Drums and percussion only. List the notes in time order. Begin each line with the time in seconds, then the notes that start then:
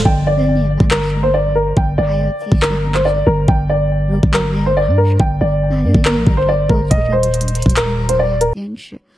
0.05 kick
0.80 kick
0.91 clap
1.77 kick
2.52 kick
2.62 clap
2.94 clap
3.48 kick
4.23 kick
4.34 clap
5.20 kick
5.94 kick
6.05 clap
6.27 kick
6.70 kick
6.91 kick, closed hi-hat
7.23 closed hi-hat
7.34 closed hi-hat
7.41 closed hi-hat
7.48 closed hi-hat
7.55 closed hi-hat
7.62 kick, closed hi-hat
7.70 closed hi-hat
7.76 clap, closed hi-hat
8.09 closed hi-hat
8.41 closed hi-hat